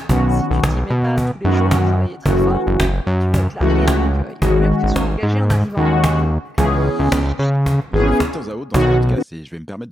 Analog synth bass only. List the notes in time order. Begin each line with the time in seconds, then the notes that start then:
0.09 B1
0.51 B1
0.64 B1
0.90 B2
1.45 F#2
2.26 F#1
2.67 F#1
2.80 F#1
3.07 F#2
3.61 C#2
4.42 G#1
4.83 G#1
4.96 G#1
5.23 G#2
5.77 D#2
6.58 C#2
6.99 C#2
7.12 C#2
7.39 C#3
7.93 G#1
8.74 B1